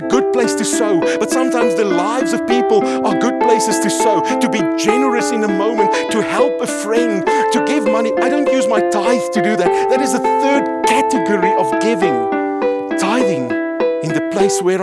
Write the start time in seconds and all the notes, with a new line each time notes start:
Already playing: C4 E4 G4 A4
0.12 G4
0.43 D4
0.73 E4
1.02 B4
1.31 E4
1.61 B4
1.90 D4
2.21 E4
2.50 G4
2.81 C4
3.11 E4
3.41 A4
3.71 E4
4.00 A4
4.30 C4
4.59 E4
4.88 G#4
5.19 D4
5.49 E4
5.78 A4
5.94 B4
6.09 E4
6.38 B4
6.68 D4
6.97 E4
7.27 A4 C5
7.56 D4
7.86 C5
8.17 F4
8.47 C5
8.76 F4
9.05 C5
9.36 F4
9.65 G4 A4
9.96 C4
10.24 A4
10.55 E4
10.84 A4
11.15 E4
11.42 A4
11.72 E4
12.02 G4 B4
12.32 D4
12.62 B4
12.91 E4
13.20 B4
13.50 E4
13.80 B4
14.09 E4
14.39 G4 B4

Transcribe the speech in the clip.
good place to sow. But sometimes the lives of people are good places to sow, to be generous in a moment, to help a friend, to give money. I don't use my tithe to do that. That is a third category of giving tithing in the place where